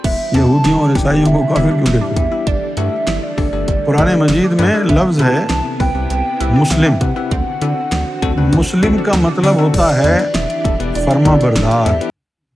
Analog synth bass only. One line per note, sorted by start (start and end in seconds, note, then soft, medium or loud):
0.04 0.16 E1 loud
0.35 0.47 E2 loud
0.65 0.77 E1 loud
0.95 1.07 E1 medium
1.11 1.22 E1 medium
1.26 1.38 E1 loud
1.56 1.68 E1 medium
1.86 1.98 E1 loud
2.17 2.28 E2 loud
2.47 2.59 G1 loud
2.77 2.89 G2 medium
3.07 3.19 G1 loud
3.38 3.50 G1 loud
3.53 3.65 G1 medium
3.68 3.80 G1 loud
3.98 4.10 G1 loud
4.29 4.41 G1 loud
4.59 4.71 G2 loud
4.89 5.01 C2 loud
5.20 5.32 C3 loud
5.50 5.62 C2 loud
5.80 5.92 C2 loud
5.95 6.07 C2 medium
6.10 6.22 C2 loud
6.41 6.53 C2 loud
6.71 6.83 C2 loud
7.01 7.13 C3 medium
7.31 7.43 D2 loud
7.62 7.74 D3 loud
7.92 8.04 D2 loud
8.23 8.34 D2 loud
8.37 8.49 D2 loud
8.53 8.65 D2 loud
8.83 8.95 D2 loud
9.13 9.25 D2 loud
9.43 9.55 D3 loud
9.74 9.86 E1 loud
10.04 10.16 E2 loud
10.34 10.46 E1 loud
10.65 10.77 E1 loud
10.80 10.92 E1 medium
10.95 11.07 E1 loud
11.25 11.37 E1 loud
11.56 11.68 E1 loud
11.86 11.98 E2 loud